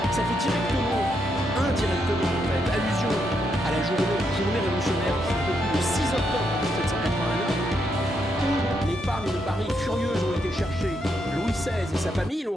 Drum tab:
CC |----------------|x---------------|------x---------|----------------|
HH |o---o---o-------|----o---o---o---|o---o-------o---|o---o---o---o---|
SD |----o----o--o---|----o-------o---|----o-------o---|----o-------o---|
T2 |--------------o-|----------------|----------------|----------------|
FT |---------------o|----------------|----------------|----------------|
BD |o-----o---------|o-----o-o-----o-|o-----o-------o-|o-----o-o-----o-|

CC |----------------|----------------|----------------|
HH |o---o---o-------|o-o-o-o-o-o-o-o-|o-o-o-o-o-o-o-o-|
SD |----o----o--o---|----o-------o---|----o-----o-o---|
T2 |--------------o-|----------------|----------------|
FT |---------------o|----------------|----------------|
BD |o-----o---------|o-o-----o-----o-|o-o-----o-----o-|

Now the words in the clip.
Ça fait directement, indirectement en fait, allusion à la journée, aux journées révolutionnaires qui sont conclues le 6 octobre 1789, où les femmes de Paris furieuses ont été chercher Louis XVI et sa famille, l'ont